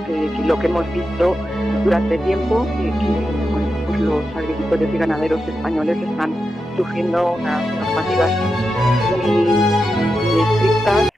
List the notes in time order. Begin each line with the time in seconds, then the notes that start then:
0.07 C#2 C#4 G#4 E5
0.31 B3
0.55 C#4
0.78 E4 C#5 E5
1.48 C#2 E4 A4 C#5
1.71 C#4 C#5 E5
1.95 E4 A4 C#5
2.19 D2 D4 F#4 D5
2.43 B3 D4 F#5
2.67 D4 F#4 D5
2.90 G#3 G#4 D5
3.14 B3 B4 E5
3.39 G#3 G#4 D5
3.63 B3 B4 E5
3.86 G#3 G#4 D5
4.10 B3 B4 E5
4.34 C#2 E4 A4 C#5
4.59 C#4 C#5 E5
4.83 E4 A4 C#5
5.08 D2 A3 A4 A5
5.32 B3 B4 F#5
5.57 A3 A4 A5
5.82 E1 E2 G#3 G#4 G#5
6.07 B3 B4 E5
6.32 G#3 G#4 G#5
6.57 B3 B4 E5
6.83 G#3 G#4 G#5
7.08 B3 B4 E5
7.33 E1 E2 E4 C#5 E5
7.81 A1 A2 A4 A5
8.05 F#1 F#2 F#4 F#5
8.41 G#2 G#4 G#5
8.53 A1 A2 A4 A5
8.76 B1 B2 B4 B5
9.00 A1 A2 A4 A5
9.23 G#1 G#2 G#4 G#5
9.46 G#1 G#2 G#4 B4 G#5
9.82 F#2 F#4 F#5
9.94 E1 E2 E4 E5
10.17 A1 A2 A4 C#5 C#6
10.42 A4 A5
10.89 D2 F#4 G#4 G#5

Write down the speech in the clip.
que, lo que hemos visto durante tiempo, que, bueno, pues los agricultores y ganaderos españoles están sufriendo unas normativas muy muy estrictas